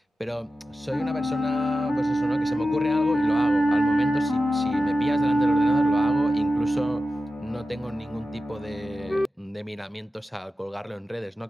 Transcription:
0.29 9.25 D2 medium
0.92 1.01 D4 soft
1.00 1.90 C4 medium
1.89 2.59 D4 medium
2.57 3.15 D#4 medium
3.14 4.31 D4 medium
4.29 4.72 C4 medium
4.73 7.34 D4 medium
9.10 9.25 G4 medium

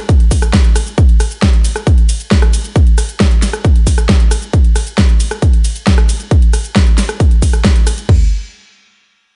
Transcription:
0.09 kick loud
0.09 closed hi-hat medium
0.09 shaker soft
0.20 closed hi-hat soft
0.31 kick medium
0.31 open hi-hat loud
0.31 ride medium
0.31 shaker medium
0.42 cross-stick medium
0.42 closed hi-hat soft
0.42 shaker soft
0.53 kick loud
0.53 snare loud
0.53 closed hi-hat medium
0.53 shaker soft
0.65 closed hi-hat soft
0.76 cross-stick medium
0.76 open hi-hat loud
0.76 ride medium
0.76 shaker medium
0.87 closed hi-hat soft
0.87 shaker soft
0.98 kick loud
0.98 closed hi-hat medium
0.98 shaker soft
1.09 closed hi-hat soft
1.20 cross-stick medium
1.20 open hi-hat loud
1.20 ride medium
1.20 shaker medium
1.31 closed hi-hat soft
1.31 shaker soft
1.42 kick loud
1.42 snare loud
1.42 closed hi-hat medium
1.42 shaker soft
1.53 closed hi-hat soft
1.65 open hi-hat medium
1.65 ride medium
1.65 shaker medium
1.76 cross-stick medium
1.76 closed hi-hat soft
1.76 shaker soft
1.87 kick loud
1.87 closed hi-hat medium
1.87 shaker soft
1.98 closed hi-hat soft
2.09 open hi-hat loud
2.09 ride medium
2.09 shaker medium
2.20 closed hi-hat soft
2.20 shaker soft
2.31 kick loud
2.31 snare loud
2.31 closed hi-hat medium
2.31 shaker soft
2.42 cross-stick medium
2.42 closed hi-hat soft
2.53 open hi-hat medium
2.53 ride medium
2.53 shaker medium
2.65 closed hi-hat soft
2.65 shaker soft
2.76 kick loud
2.76 closed hi-hat medium
2.76 shaker soft
2.87 closed hi-hat soft
2.98 cross-stick medium
2.98 open hi-hat loud
2.98 ride medium
2.98 shaker medium
3.09 closed hi-hat soft
3.09 shaker soft
3.20 kick loud
3.20 snare loud
3.20 closed hi-hat medium
3.20 shaker soft
3.31 closed hi-hat soft
3.42 snare medium
3.42 open hi-hat medium
3.42 ride medium
3.42 shaker medium
3.53 cross-stick medium
3.53 closed hi-hat soft
3.53 shaker soft
3.65 kick loud
3.65 closed hi-hat medium
3.65 shaker soft
3.76 closed hi-hat soft
3.87 kick medium
3.87 open hi-hat loud
3.87 ride medium
3.87 shaker medium
3.98 cross-stick medium
3.98 closed hi-hat soft
3.98 shaker soft
4.09 kick loud
4.09 snare loud
4.09 closed hi-hat medium
4.09 shaker soft
4.20 closed hi-hat soft
4.31 cross-stick medium
4.31 open hi-hat medium
4.31 ride medium
4.31 shaker medium
4.42 closed hi-hat soft
4.42 shaker soft
4.53 kick loud
4.53 closed hi-hat medium
4.53 shaker soft
4.65 closed hi-hat soft
4.76 cross-stick medium
4.76 open hi-hat loud
4.76 ride medium
4.76 shaker medium
4.87 closed hi-hat soft
4.87 shaker soft
4.98 kick loud
4.98 snare loud
4.98 closed hi-hat medium
4.98 shaker soft
5.09 closed hi-hat soft
5.20 open hi-hat medium
5.20 ride medium
5.20 shaker medium
5.31 cross-stick medium
5.31 closed hi-hat soft
5.31 shaker soft
5.42 kick loud
5.42 closed hi-hat medium
5.42 shaker soft
5.53 closed hi-hat soft
5.64 open hi-hat loud
5.64 ride medium
5.64 shaker medium
5.76 closed hi-hat soft
5.76 shaker soft
5.87 kick loud
5.87 snare loud
5.87 closed hi-hat medium
5.87 shaker soft
5.98 cross-stick medium
5.98 closed hi-hat soft
6.09 open hi-hat medium
6.09 ride medium
6.09 shaker medium
6.20 closed hi-hat soft
6.20 shaker soft
6.31 kick loud
6.31 closed hi-hat medium
6.31 shaker soft
6.42 closed hi-hat soft
6.53 cross-stick medium
6.53 open hi-hat loud
6.53 ride medium
6.53 shaker medium
6.65 closed hi-hat soft
6.65 shaker soft
6.76 kick loud
6.76 snare loud
6.76 closed hi-hat medium
6.76 shaker soft
6.87 closed hi-hat soft
6.98 snare medium
6.98 open hi-hat medium
6.98 ride medium
6.98 shaker medium
7.09 cross-stick medium
7.09 closed hi-hat soft
7.09 shaker soft
7.20 kick loud
7.20 closed hi-hat medium
7.20 shaker soft
7.31 closed hi-hat soft
7.42 kick medium
7.42 open hi-hat loud
7.42 ride medium
7.42 shaker medium
7.53 cross-stick medium
7.53 closed hi-hat soft
7.53 shaker soft
7.65 kick loud
7.65 snare loud
7.65 closed hi-hat medium
7.65 shaker soft
7.76 closed hi-hat soft
7.87 cross-stick medium
7.87 open hi-hat medium
7.87 ride medium
7.87 shaker medium
7.98 closed hi-hat soft
7.98 shaker soft
8.09 kick loud
8.09 floor tom loud
8.09 crash loud

